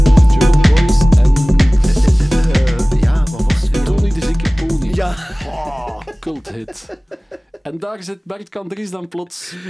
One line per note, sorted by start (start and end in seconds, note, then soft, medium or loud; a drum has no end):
0.00 7.79 E4 loud
0.00 7.79 B4 medium
0.00 7.79 A5 medium
0.06 0.15 G1 medium
0.06 0.13 D3 medium
0.06 snare loud
0.06 closed hi-hat medium
0.06 shaker soft
0.17 0.22 E3 medium
0.17 kick loud
0.17 closed hi-hat medium
0.17 shaker medium
0.30 closed hi-hat soft
0.30 low conga medium
0.30 shaker soft
0.41 0.66 E1 loud
0.41 0.44 D3 medium
0.41 0.48 B3 loud
0.41 0.48 E4 medium
0.41 0.48 B4 loud
0.41 closed hi-hat medium
0.41 open hi-hat medium
0.41 cowbell medium
0.53 0.60 D3 loud
0.53 snare soft
0.53 closed hi-hat soft
0.65 0.75 E2 loud
0.65 0.72 E3 medium
0.65 kick loud
0.65 snare loud
0.65 clap medium
0.65 closed hi-hat medium
0.65 shaker medium
0.77 0.82 E3 medium
0.77 snare medium
0.77 clap medium
0.77 high conga medium
0.77 shaker soft
0.89 0.99 E1 medium
0.89 closed hi-hat medium
0.89 open hi-hat medium
0.89 low conga medium
1.01 1.10 E1 medium
1.01 1.06 E3 medium
1.01 closed hi-hat soft
1.01 high conga medium
1.01 shaker soft
1.12 kick loud
1.12 closed hi-hat medium
1.12 shaker medium
1.25 1.34 E1 medium
1.25 1.28 D3 medium
1.25 closed hi-hat soft
1.25 cowbell medium
1.25 high conga medium
1.25 shaker soft
1.36 1.44 D3 loud
1.36 snare medium
1.36 closed hi-hat medium
1.36 open hi-hat medium
1.49 1.58 E1 medium
1.49 1.56 E3 medium
1.49 high conga medium
1.49 shaker soft
1.60 1.65 E3 medium
1.60 kick loud
1.60 snare loud
1.60 clap medium
1.60 closed hi-hat medium
1.60 shaker medium
1.73 1.82 E1 medium
1.73 shaker soft
1.84 1.94 E1 medium
1.84 1.89 E3 medium
1.84 closed hi-hat medium
1.84 open hi-hat medium
1.84 low conga medium
1.96 2.06 G1 medium
1.96 open hi-hat soft
1.96 shaker soft
2.08 2.11 D3 medium
2.08 kick loud
2.08 closed hi-hat medium
2.08 cowbell medium
2.08 shaker medium
2.20 2.27 D3 loud
2.20 closed hi-hat soft
2.20 low conga medium
2.20 shaker soft
2.31 2.57 E1 loud
2.31 2.39 E3 medium
2.31 2.38 B3 medium
2.31 2.38 E4 medium
2.31 2.38 B4 loud
2.31 open hi-hat medium
2.44 2.49 E3 medium
2.44 closed hi-hat soft
2.55 2.66 E2 loud
2.55 kick loud
2.55 snare loud
2.55 clap medium
2.55 closed hi-hat medium
2.55 shaker medium
2.68 2.72 E3 medium
2.68 clap medium
2.68 high conga medium
2.68 shaker soft
2.79 2.89 E1 medium
2.79 closed hi-hat medium
2.79 open hi-hat medium
2.79 low conga medium
2.92 3.01 E1 medium
2.92 2.94 D3 medium
2.92 closed hi-hat soft
2.92 cowbell medium
2.92 high conga medium
2.92 shaker soft
3.03 3.11 D3 loud
3.03 kick loud
3.03 closed hi-hat medium
3.03 shaker medium
3.15 3.25 E1 medium
3.15 3.22 E3 medium
3.15 shaker soft
3.27 3.32 E3 medium
3.27 closed hi-hat medium
3.27 open hi-hat medium
3.39 3.49 E1 medium
3.39 snare medium
3.39 open hi-hat medium
3.39 high conga medium
3.39 shaker soft
3.50 3.56 E3 medium
3.50 kick loud
3.50 snare loud
3.50 clap medium
3.50 closed hi-hat medium
3.50 shaker medium
3.63 3.72 E1 medium
3.63 shaker soft
3.74 3.85 E1 medium
3.74 3.77 D3 medium
3.74 3.85 B3 loud
3.74 3.86 E4 medium
3.74 3.86 B4 loud
3.74 closed hi-hat medium
3.74 open hi-hat medium
3.74 cowbell medium
3.74 high conga medium
3.87 3.96 G1 medium
3.87 3.94 D3 loud
3.87 shaker soft
3.98 4.06 E3 medium
3.98 kick loud
3.98 closed hi-hat medium
3.98 shaker medium
4.11 4.15 E3 medium
4.11 closed hi-hat soft
4.11 low conga medium
4.11 shaker soft
4.22 4.47 E1 loud
4.22 4.29 B3 loud
4.22 4.29 E4 medium
4.22 4.29 B4 loud
4.22 closed hi-hat medium
4.22 open hi-hat medium
4.34 4.39 E3 medium
4.34 snare soft
4.34 closed hi-hat soft
4.46 4.56 E2 loud
4.46 kick loud
4.46 snare loud
4.46 clap medium
4.46 closed hi-hat medium
4.46 shaker medium
4.58 4.61 D3 medium
4.58 snare medium
4.58 clap medium
4.58 cowbell medium
4.58 high conga medium
4.58 shaker soft
4.70 4.80 E1 medium
4.70 4.77 D3 loud
4.70 closed hi-hat medium
4.70 open hi-hat medium
4.70 low conga medium
4.82 4.91 E1 medium
4.82 4.89 E3 medium
4.82 closed hi-hat soft
4.82 high conga medium
4.82 shaker soft
4.93 4.98 E3 medium
4.93 kick loud
4.93 closed hi-hat medium
4.93 shaker medium
5.06 5.15 E1 medium
5.06 closed hi-hat soft
5.06 high conga medium
5.06 shaker soft
5.17 5.22 E3 medium
5.17 snare medium
5.17 closed hi-hat medium
5.17 open hi-hat medium
5.30 5.39 E1 loud
5.30 high conga medium
5.30 shaker soft
5.41 5.44 D3 medium
5.41 kick loud
5.41 snare loud
5.41 clap medium
5.41 closed hi-hat medium
5.41 cowbell medium
5.41 shaker medium
5.53 5.63 E1 loud
5.53 5.60 D3 loud
5.53 shaker soft
5.65 5.75 E1 medium
5.65 5.72 E3 medium
5.65 closed hi-hat medium
5.65 open hi-hat medium
5.65 low conga medium
5.77 5.87 G1 loud
5.77 5.82 E3 medium
5.77 open hi-hat medium
5.77 shaker soft
5.89 kick loud
5.89 closed hi-hat medium
5.89 shaker medium
6.01 6.06 E3 medium
6.01 closed hi-hat soft
6.01 low conga medium
6.01 shaker soft
6.12 6.38 E1 loud
6.12 open hi-hat medium
6.25 6.28 D3 medium
6.25 closed hi-hat soft
6.25 cowbell medium
6.25 shaker soft
6.36 6.46 E2 loud
6.36 6.44 D3 loud
6.36 kick loud
6.36 snare loud
6.36 clap medium
6.36 closed hi-hat medium
6.36 shaker medium
6.49 6.56 E3 medium
6.49 clap medium
6.49 high conga medium
6.49 shaker soft
6.60 6.70 E1 loud
6.60 6.65 E3 medium
6.60 closed hi-hat medium
6.60 open hi-hat medium
6.60 low conga medium
6.73 6.82 E1 medium
6.73 closed hi-hat soft
6.73 high conga medium
6.73 shaker soft
6.84 6.89 E3 medium
6.84 kick loud
6.84 snare loud
6.84 closed hi-hat medium
6.84 shaker medium
6.96 7.06 E1 medium
6.96 snare loud
6.96 closed hi-hat medium
6.96 shaker soft
7.08 7.13 E3 medium
7.08 snare loud
7.08 closed hi-hat medium
7.08 open hi-hat medium
7.08 cowbell medium
7.20 7.29 E1 loud
7.20 7.25 F#3 medium
7.20 snare medium
7.20 closed hi-hat medium
7.20 open hi-hat medium
7.20 high conga medium
7.20 shaker soft
7.26 snare medium
7.26 closed hi-hat medium
7.32 7.37 B3 medium
7.32 kick loud
7.32 snare medium
7.32 clap medium
7.32 shaker medium
7.38 snare medium
7.38 closed hi-hat medium
7.44 7.53 E1 medium
7.44 7.51 E3 medium
7.44 snare medium
7.44 closed hi-hat medium
7.44 shaker soft
7.50 snare medium
7.50 closed hi-hat medium
7.55 7.69 G1 loud
7.55 7.66 B3 loud
7.55 7.66 E4 medium
7.55 7.66 B4 loud
7.55 closed hi-hat medium
7.55 open hi-hat medium
7.55 high conga medium
7.68 7.77 E1 medium
7.68 7.71 B3 medium
7.68 shaker soft